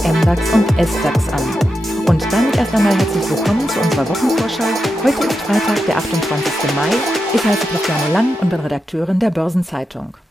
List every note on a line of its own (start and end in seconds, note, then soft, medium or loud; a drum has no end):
0.00 0.11 A1 loud
0.00 8.78 A3 medium
0.00 8.07 E4 medium
0.00 8.78 E4 medium
0.00 2.52 G4 medium
0.00 8.07 A4 medium
0.00 8.07 A5 medium
0.14 0.24 A3 medium
0.14 0.24 E4 medium
0.14 0.24 A4 loud
0.23 kick loud
0.23 closed hi-hat medium
0.37 0.81 A1 loud
0.37 0.56 A3 medium
0.37 0.56 E4 medium
0.37 0.56 A4 loud
0.37 closed hi-hat soft
0.46 open hi-hat loud
0.69 0.84 A3 medium
0.69 0.84 E4 medium
0.69 0.84 A4 medium
0.69 kick loud
0.69 closed hi-hat medium
0.83 1.04 A1 loud
0.83 closed hi-hat soft
0.92 1.13 A3 medium
0.92 1.13 E4 medium
0.92 1.13 C5 medium
0.92 open hi-hat loud
1.06 1.37 A1 medium
1.06 closed hi-hat soft
1.15 kick loud
1.15 closed hi-hat medium
1.29 closed hi-hat soft
1.38 1.73 A#1 loud
1.38 open hi-hat loud
1.52 closed hi-hat soft
1.61 kick loud
1.61 closed hi-hat medium
1.75 closed hi-hat soft
1.84 open hi-hat loud
2.07 kick loud
2.07 closed hi-hat medium
2.21 2.42 A#1 loud
2.21 2.29 A3 medium
2.21 2.29 E4 medium
2.21 2.29 A4 loud
2.21 closed hi-hat soft
2.30 2.51 A3 medium
2.30 2.51 E4 medium
2.30 2.51 A4 medium
2.30 open hi-hat loud
2.44 2.52 A1 medium
2.53 2.68 A3 medium
2.53 2.68 E4 medium
2.53 2.68 A4 medium
2.53 6.22 A4 medium
2.53 kick loud
2.53 snare soft
2.53 closed hi-hat medium
2.53 tambourine medium
2.53 riser medium
2.68 2.98 A1 loud
2.68 tambourine soft
2.76 2.97 A3 medium
2.76 2.97 E4 medium
2.76 2.97 A4 medium
2.76 open hi-hat loud
2.91 closed hi-hat soft
2.91 tambourine medium
2.99 3.21 A1 loud
2.99 3.09 G4 medium
2.99 kick loud
2.99 snare medium
2.99 closed hi-hat medium
2.99 tambourine medium
3.14 3.19 G4 medium
3.14 closed hi-hat soft
3.14 tambourine soft
3.23 3.35 A1 loud
3.23 open hi-hat loud
3.37 3.67 A1 medium
3.37 3.42 E4 medium
3.37 closed hi-hat medium
3.37 tambourine medium
3.46 3.61 A3 medium
3.46 3.61 E4 medium
3.46 3.61 A4 medium
3.46 kick loud
3.46 snare soft
3.46 closed hi-hat medium
3.46 tambourine medium
3.60 closed hi-hat soft
3.60 tambourine soft
3.69 3.81 A1 loud
3.69 3.90 A3 medium
3.69 3.90 E4 medium
3.69 3.90 A4 medium
3.69 open hi-hat loud
3.69 high woodblock medium
3.83 tambourine medium
3.92 4.01 G4 medium
3.92 kick loud
3.92 snare medium
3.92 closed hi-hat medium
3.92 tambourine medium
4.06 4.50 A1 loud
4.06 4.12 G4 medium
4.06 closed hi-hat soft
4.06 tambourine soft
4.15 open hi-hat loud
4.15 high woodblock medium
4.29 4.35 E4 medium
4.29 tambourine medium
4.38 4.53 A3 medium
4.38 4.53 E4 medium
4.38 4.53 A4 medium
4.38 kick loud
4.38 snare medium
4.38 closed hi-hat medium
4.38 tambourine medium
4.52 4.73 A1 medium
4.52 tambourine soft
4.61 4.82 A3 medium
4.61 4.82 E4 medium
4.61 4.82 A4 loud
4.61 open hi-hat loud
4.75 5.06 A1 loud
4.75 closed hi-hat soft
4.75 tambourine medium
4.84 4.93 G4 medium
4.84 kick loud
4.84 snare medium
4.84 closed hi-hat medium
4.84 tambourine medium
4.98 5.04 G4 medium
4.98 closed hi-hat medium
4.98 tambourine soft
5.07 5.42 A1 loud
5.07 open hi-hat loud
5.21 5.27 E4 medium
5.21 closed hi-hat medium
5.21 tambourine medium
5.21 high woodblock medium
5.30 5.45 A3 medium
5.30 5.45 E4 medium
5.30 5.45 A4 medium
5.30 kick loud
5.30 snare medium
5.30 closed hi-hat medium
5.30 tambourine medium
5.44 5.88 A#1 loud
5.44 closed hi-hat soft
5.44 tambourine soft
5.53 5.74 A3 medium
5.53 5.74 E4 medium
5.53 5.74 A4 loud
5.53 open hi-hat loud
5.68 tambourine medium
5.68 high woodblock medium
5.76 5.86 G4 medium
5.76 kick loud
5.76 snare medium
5.76 closed hi-hat medium
5.76 tambourine medium
5.91 5.96 G4 medium
5.91 closed hi-hat soft
5.91 tambourine soft
5.99 open hi-hat loud
6.14 6.19 E4 medium
6.14 tambourine medium
6.22 6.35 A1 medium
6.22 6.38 A3 medium
6.22 6.38 E4 medium
6.22 8.78 G4 medium
6.22 6.32 G4 medium
6.22 6.38 A4 medium
6.22 kick loud
6.22 snare medium
6.22 closed hi-hat medium
6.22 tambourine medium
6.37 6.67 A1 medium
6.37 6.42 G4 medium
6.37 tambourine soft
6.46 6.66 A3 loud
6.46 6.66 E4 medium
6.46 6.66 A4 loud
6.46 snare medium
6.46 open hi-hat loud
6.60 6.65 E4 medium
6.60 tambourine medium
6.68 6.90 A1 medium
6.68 6.84 A3 medium
6.68 6.84 E4 medium
6.68 6.78 G4 medium
6.68 6.84 A4 loud
6.68 kick loud
6.68 snare medium
6.68 closed hi-hat medium
6.68 tambourine medium
6.83 6.89 G4 medium
6.83 closed hi-hat medium
6.83 tambourine soft
6.92 7.04 A1 medium
6.92 7.13 A3 medium
6.92 7.13 E4 medium
6.92 7.13 A4 loud
6.92 snare medium
6.92 open hi-hat loud
7.06 7.37 A1 medium
7.06 7.12 E4 medium
7.06 closed hi-hat medium
7.06 tambourine medium
7.15 7.30 A3 medium
7.15 7.30 E4 medium
7.15 7.24 G4 medium
7.15 7.30 A4 loud
7.15 kick loud
7.15 snare medium
7.15 closed hi-hat medium
7.15 tambourine medium
7.29 7.35 G4 medium
7.29 closed hi-hat soft
7.29 tambourine soft
7.38 7.50 A1 loud
7.38 7.59 A3 loud
7.38 7.59 E4 medium
7.38 7.59 A4 loud
7.38 snare medium
7.38 open hi-hat loud
7.38 high woodblock medium
7.52 7.58 E4 medium
7.52 tambourine medium
7.61 7.76 A3 medium
7.61 7.76 E4 medium
7.61 7.70 G4 medium
7.61 7.76 A4 medium
7.61 kick loud
7.61 snare medium
7.61 closed hi-hat medium
7.61 tambourine medium
7.75 8.07 A1 loud
7.75 7.81 G4 medium
7.75 closed hi-hat soft
7.75 tambourine soft
7.84 8.05 A3 medium
7.84 8.05 E4 medium
7.84 8.05 A4 medium
7.84 snare medium
7.84 open hi-hat loud
7.84 high woodblock medium
7.98 8.04 E4 medium
7.98 tambourine medium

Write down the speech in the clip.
MDAX und SDAX an. Und damit erst einmal herzlich willkommen zu unserer Wochenvorschau. Heute ist Freitag, der 28. Mai. Ich heiße Christiane Lang und bin Redakteurin der Börsenzeitung.